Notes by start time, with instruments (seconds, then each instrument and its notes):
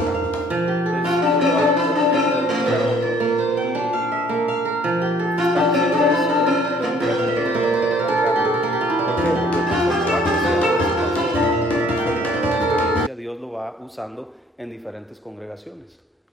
Already playing: kora A#2 A#3 D4 C5 F5
0.07 djembe slap
0.15 kora F5, djembe slap
0.24 djembe tone
0.34 djembe slap
0.50 kora F3
0.68 kora G4
0.86 kora A4
1.04 kora F4, sitar F4
1.22 sitar D4, kora G4
1.41 sitar C4, kora D5
1.58 sitar D4, kora A4
1.77 sitar E4, kora C5
1.95 sitar D4
2.13 sitar C4, kora F4
2.31 kora C5
2.49 sitar A3, kora F4
2.66 kora A#2, sitar A#3
3.02 kora D5
3.20 kora A#3
3.38 kora C5
3.57 kora G5
3.75 kora D4
3.93 kora F5
4.12 kora E5
4.29 kora A#3
4.48 kora F5
4.65 kora A#4
4.84 kora F3
5.02 kora G4
5.19 kora A4
5.38 kora F4, sitar F4
5.56 sitar D4, kora G4
5.74 sitar C4, kora D5
5.92 sitar D4, kora A4
6.10 sitar E4, kora C5
6.29 sitar D4, kora A#4
6.46 sitar C4, kora F4
6.65 kora C5
6.82 sitar A3, kora F4
7.00 kora A#2, sitar A#3
7.09 kora G5
7.19 kora F5
7.28 kora E5
7.36 kora D5
7.46 kora C5
7.54 kora A#3 E5
7.63 kora D5
7.74 kora C5
7.82 kora D5
7.91 kora C5
7.99 kora A#4
8.08 kora D4 A4
8.18 kora A#4
8.26 kora A4
8.36 kora G4
8.45 kora A4
8.54 kora A#4
8.63 kora A#3 A4
8.73 kora G4
8.81 kora F4
8.90 kora E4
8.99 kora D4
9.08 kora E4
9.17 kora F3, djembe bass
9.26 djembe slap, djembe tone
9.35 kora G4
9.53 kora A4, djembe slap, djembe tone
9.67 sitar G4
9.71 kora F4, sitar F4, djembe bass
9.80 djembe slap
9.89 kora G4, sitar G4
10.07 sitar A4, kora D5, djembe slap
10.16 djembe tone
10.25 sitar G4, kora A4, djembe bass
10.34 djembe slap
10.43 sitar F4, kora C5, djembe tone
10.53 djembe slap
10.61 sitar A4, kora A#4, djembe slap
10.80 kora F4, sitar G4, djembe tone, djembe bass
10.89 djembe slap
10.97 sitar F4, kora C5, djembe slap
11.07 djembe tone
11.15 sitar E4, kora F4, djembe slap
11.27 sitar E4
11.34 kora A#2, sitar D4, djembe bass
11.43 kora E5, djembe slap, djembe tone
11.52 kora F5
11.62 kora E5
11.70 kora D5, djembe slap, djembe tone
11.80 kora E5
11.89 kora A#3 F5, djembe bass
11.98 kora G5, djembe slap
12.06 kora F5, djembe tone
12.16 kora E5
12.25 kora D5, djembe slap
12.34 kora C5, djembe tone
12.43 kora D4 D5, djembe bass
12.51 kora C5, djembe slap
12.60 kora A#4, djembe tone
12.70 kora A4
12.78 kora A#4, djembe slap
12.88 kora A4
12.96 kora A#3 G4, djembe tone, djembe bass